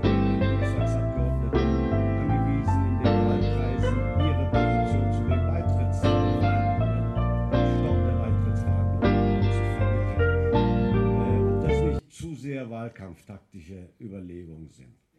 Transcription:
<<
  \new Staff \with { instrumentName = "Electric slide guitar" } { \time 4/4 \key bes \lydian \tempo 4 = 80 a'8 c''16 d''16 e''4 r2 | r4 c''8 d''8 f''4 e''4 | d''8 f''8 e''8 d''2 r8 | r4 c''8 bes'4 g'4 a'8 | }
  \new Staff \with { instrumentName = "Upright piano" } { \time 4/4 \key bes \lydian << { r2 r8 e''8 g''8 a''8 | r1 | r1 | r1 | } \\ { <a c' e' g'>4. r8 <a b c' e' g'>4. r8 | <bes d' f' a'>4. r8 <bes d' f' a'>4. r8 | <c' d' f' a'>4. r8 <c' d' f' c''>4. r8 | <bes d' e' f' g'>4. r8 <bes d' f' a''>4. r8 | } >> }
  \new Staff \with { instrumentName = "Clean electric guitar" } { \time 4/4 \key bes \lydian <g, e a c'>8 <e a c'>4. <e a c'>2 | <g, f bes d'>8 <f bes d'>4. <f bes d'>2 | <bes, f bes d'>8 <f bes d'>4. <bes, f bes d'>2 | <g, f bes d'>8 <f bes d'>4. <g, f bes d'>2 | }
  \new Staff \with { instrumentName = "Picked electric bass" } { \clef bass \time 4/4 \key bes \lydian g,,8 g,,8 a,,8 c,8 c,8 g,,8 a,,8 fis,,8 | g,,8 g,,8 g,,8 f,,8 bes,,8 g,,8 f,,8 fis,,8 | g,,8 g,,8 a,,8 bes,,8 bes,,8 f,,8 g,,8 fis,,8 | g,,8 g,,8 g,,8 f,,8 bes,,8 a,,8 g,,8 cis,8 | }
>>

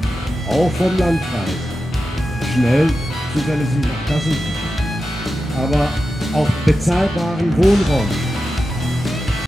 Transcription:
<<
  \new Staff \with { instrumentName = "Violin" } { \time 4/4 \key e \mixolydian \tempo 4 = 127 r8 e''4 fis''8 gis''8 fis''8 e''4 | r8 gis''4. cis'''8 b''8 gis''4 | r8 e''4. gis''8 fis''4 fis''8~ | fis''2. r4 |
r8 g''16 b''16 e''16 g''16 b''16 e''16 g''16 b''16 e''8 e''4 | }
  \new Staff \with { instrumentName = "Distorted electric guitar" } { \clef bass \time 4/4 \key e \mixolydian r1 | r1 | r1 | r1 |
<e, b, e>2.~ <e, b, e>8 <a, e a>8 | }
  \new Staff \with { instrumentName = "Overdriven electric guitar" } { \clef bass \time 4/4 \key e \mixolydian <e, b, e>8 <e, b,>8 <e, b,>8 <e, b, e>8 <e, b,>8 <e, b, e>8 <e, b,>8 <e, b,>8 | <e, b, e>8 <e, b,>8 <e, b,>8 <e, b, e>8 <e, b,>8 <e, b, e>8 <e, b,>8 <e, b,>8 | <a, e a>8 <a, e>8 <a, e>8 <a, e a>8 <a, e>8 <a, e a>8 <a, e>8 <a, e>8 | <d a d'>8 <d a>8 <d a>8 <d a d'>8 <d a>8 <d a d'>8 <d a>8 <d a>8 |
<e, b, e>8 <e, b,>8 <e, b,>8 <e, b, e>8 <e, b,>8 <e, b,>8 <e, b,>8 <a, e a>8 | }
  \new Staff \with { instrumentName = "Overdriven electric guitar" } { \clef bass \time 4/4 \key e \mixolydian <e, b, e>8 <e, b,>8 <e, b,>8 <e, b, e>8 <e, b,>8 <e, b, e>8 <e, b,>8 <e, b,>8 | <e, b, e>8 <e, b,>8 <e, b,>8 <e, b, e>8 <e, b,>8 <e, b, e>8 <e, b,>8 <e, b,>8 | <a, e a>8 <a, e>8 <a, e>8 <a, e a>8 <a, e>8 <a, e a>8 <a, e>8 <a, e>8 | <d a d'>8 <d a>8 <d a>8 <d a d'>8 <d a>8 <d a d'>8 <d a>8 <d a>8 |
<e, b, e>8 <e, b,>8 <e, b,>8 <e, b, e>8 <e, b,>8 <e, b,>8 <e, b,>8 <a, e a>8 | }
  \new Staff \with { instrumentName = "Fingered electric bass" } { \clef bass \time 4/4 \key e \mixolydian e,,8 e,,8 d,8 e,,8 e,,4 e,,4 | e,,8 d,8 e,,8 e,,8 e,,4 b,,4 | a,,8 a,,8 fis,,8 a,,8 a,,4 cis,4 | d,8 b,,8 d,8 d,8 d,4 a,4 |
e,,8 e,,8 e,,8 d,8 e,,8 e,,8 b,,8 a,,8 | }
  \new DrumStaff \with { instrumentName = "Drums" } \drummode { \time 4/4 <hho bd>8 <hho bd>8 <hho sn>8 hho8 <hho bd>8 hho8 <hho sn>8 hho8 | <hho bd>8 <hho bd>8 <hho sn>8 hho8 <hho bd>8 hho8 <hho sn>8 hho8 | <hho bd>8 <hho bd>8 <hho sn>8 hho8 <hho bd>8 hho8 <hho sn>8 hho8 | <hho bd>8 <hho bd>8 <hho sn>8 hho8 <hho bd>8 <hho bd>8 sn8 toml16 tomfh16 |
<cymc bd>8 <hho bd>8 <hho sn>8 hho8 <hho bd>8 hho8 <hho sn>8 <hho bd>8 | }
>>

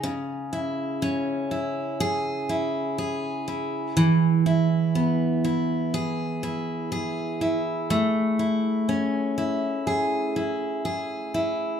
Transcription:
\new Staff \with { instrumentName = "Steel-string acoustic guitar" } { \time 4/4 \key cis \minor \tempo 4 = 61 cis8 e'8 cis'8 e'8 gis'8 e'8 gis'8 e'8 | e8 e'8 b8 e'8 gis'8 e'8 gis'8 e'8 | a8 e'8 cis'8 e'8 gis'8 e'8 gis'8 e'8 | }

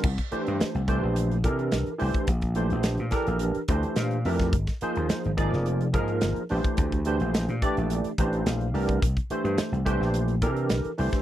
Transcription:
<<
  \new Staff \with { instrumentName = "Tine electric piano" } { \time 4/4 \key c \mixolydian \tempo 4 = 107 << { r1 | r2 r8 a''8 f''8 e''8 | r1 | r2 r8 bes''8 f''8 d''8 |
r1 | } \\ { r8 <e a d' g' c''>4 <e a d' g' c''>4 <e d' g' a' bes'>4 <e a d' g' c''>8 | r8 <e a d' g' c''>4 <e d' g' a' bes'>4 <e a d' g' c''>4 <e a d' g' bes'>8 | r8 <f bes ees' aes' c''>4 <f bes ees' aes' d''>4 <f bes ees' aes' bes'>4 <e a d' g' c''>8~ | <e a d' g' c''>8 <e a d' g' c''>4 <e a d' g' d''>4 <e a d' g' c''>4 <e a d' g' bes'>8 |
r8 <e a d' g' c''>4 <e a d' g' c''>4 <e d' g' a' bes'>4 <e a d' g' c''>8 | } >> }
  \new Staff \with { instrumentName = "Slap bass" } { \clef bass \time 4/4 \key c \mixolydian c,16 r8 g,16 r16 c,8 bes,,8. c8 c,16 r16 c,16 r16 | bes,,8. bes,,8 bes,16 r16 bes,,8 r16 d,16 r16 bes,8 f,8 | aes,,16 r8 ees,16 r16 aes,,8 f,,8. aes,8 aes,,16 r16 bes,,16 r16 | d,8. bes,,8 bes,16 r16 bes,,8 r16 a,,8 bes,,8 c,8 |
c,16 r8 g,16 r16 c,8 bes,,8. c8 c,16 r16 c,16 r16 | }
  \new DrumStaff \with { instrumentName = "Drums" } \drummode { \time 4/4 <cymc bd>16 <hh bd>16 hh16 hh16 <hh sn>16 hh16 <hh bd>8 hh16 hh16 <hh bd>16 hh16 <hh sn>16 hh16 hho16 <hh bd>16 | <hh bd>16 <hh bd>16 hh16 hh16 <hh sn>16 hh16 <hh bd sn>16 hh16 hh16 hh16 <hh bd>16 hh16 <hh sn>16 hh16 hho16 <hh bd sn>16 | <hh bd>16 <hh bd sn>16 hh16 hh16 <hh sn>16 hh16 <hh bd>16 sn16 hh16 hh16 <hh bd>16 hh16 <hh sn>16 hh16 hho16 <hh bd>16 | <hh bd>16 <hh bd>16 hh16 hh16 <hh sn>16 hh16 <hh bd>16 hh16 hh16 hh16 <hh bd>16 hh16 <hh sn>16 hh16 hho16 <hh bd>16 |
<hh bd>16 <hh bd>16 hh16 hh16 <hh sn>16 hh16 <hh bd>16 sn16 hh16 hh16 <hh bd>16 hh16 <hh sn>16 hh16 hho16 <hh bd sn>16 | }
>>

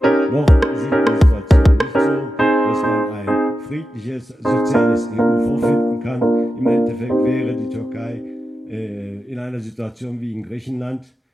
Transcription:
<<
  \new Staff \with { instrumentName = "Grand piano" } { \time 4/4 \key c \minor \tempo 4 = 102 <des' ees' g' bes'>16 r8 <des' ees' g' bes'>8. <des' ees' g' bes'>8 r8 <des' ees' g' bes'>16 r8 <des' ees' g' bes'>16 r8 | <c' ees' aes' c''>8. <c' ees' aes' c''>16 r8 <c' ees' aes' c''>16 r4. r16 <c' ees' aes' c''>8 | <bes d' f' bes'>16 r8 <bes d' f' bes'>8. <bes d' f' bes'>8 r8 <bes d' f' bes'>16 r8 <bes d' f' bes'>16 r8 | <c' ees' g' c''>1 | }
  \new DrumStaff \with { instrumentName = "Drums" } \drummode { \time 4/4 r8. bd16 ss8. ss16 bd8 bd16 bd16 ss4 | r4 r4 r4 r4 | r4 r4 r4 r4 | r4 r4 r4 r4 | }
>>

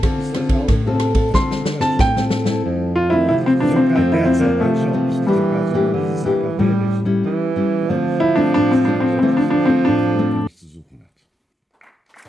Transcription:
<<
  \new Staff \with { instrumentName = "Grand piano" } { \time 4/4 \key d \minor \tempo 4 = 92 r2 c'''8. a''16 g''8 r8 | \key f \major r8 f'16 e'16 e'16 c'16 d'16 c'16 c'16 e'16 c'16 bes16 a4 | g2.~ g8 r8 | r8 e'16 d'16 d'16 c'16 d'16 c'16 c'16 d'16 d'16 c'16 d'4 | }
  \new Staff \with { instrumentName = "Nylon-string guitar" } { \time 4/4 \key d \minor << { <c' f' a'>8 <c' f' a'>8 r16 <c' f' a'>8 <c' f' a'>16 <c' f' a'>8 r16 <c' f' a'>8 <c' f' a'>8 <c' e' a'>16~ | \key f \major <c' e' a'>8 r16 <a c'>8. <e a c'>16 r16 <a c'>8. <a c'>8. <e a c'>8 | <bes d' g'>8. <bes d' g'>8. <bes d' g'>16 r16 <g cis' e'>8. <g cis' e'>8. <g cis' e'>8 | <a c' f'>8 r16 <a c' f'>8. <a c' f'>8 <a c' f'>8 r16 <a c' f'>8. <a c' f'>16 r16 | } \\ { d4 a,4 d4 a,4 | f,4 c4 f,4 c4 | e4 e4 a,4 e4 | d4 a,4 d4 a,4 | } >> }
  \new Staff \with { instrumentName = "Tenor saxophone" } { \clef bass \time 4/4 \key d \minor r1 | \key f \major f1 | e4 d8 e8 g8 r8 e4 | f2 f2 | }
  \new DrumStaff \with { instrumentName = "Drums" } \drummode { \time 4/4 <bd cymr ss>8 <cymr ss>16 <bd cymr>16 <bd cymr ss>8 <cymr ss>16 <bd cymr>16 <bd sn>16 sn16 sn16 sn16 <bd sn>16 sn16 sn16 sn16 | r4 r4 r4 r4 | r4 r4 r4 r4 | r4 r4 r4 r4 | }
>>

